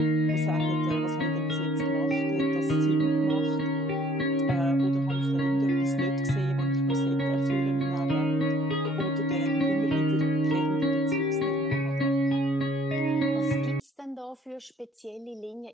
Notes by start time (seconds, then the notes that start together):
Already playing: D#3 D#4
0.00 A#3
0.29 D#4
0.60 F4
0.90 D#3
1.20 C#4
1.50 A#4
1.80 C#4
2.11 G4
2.40 C#4
2.70 D#3
3.00 C#4
3.30 A#4
3.59 C#4
3.89 G4
4.20 C#4
4.49 C#3
4.80 C#4
5.10 A#4
5.39 C#4
5.69 F4
5.99 C#4
6.29 C#3
6.59 C#4
6.90 A#4
7.20 C#4
7.50 F4
7.81 C#4
8.10 D#3
8.41 C#4
8.71 G#4
8.85 A#4
9.00 C#4
9.31 F4
9.46 G4
9.61 C#4
9.91 D#3
10.21 C#4
10.51 A#4
10.82 C#4
11.12 G4
11.41 C#4
11.71 C#3
12.01 C#4
12.31 G#4
12.61 C#4
12.91 D#4
13.22 C#4
13.51 C#3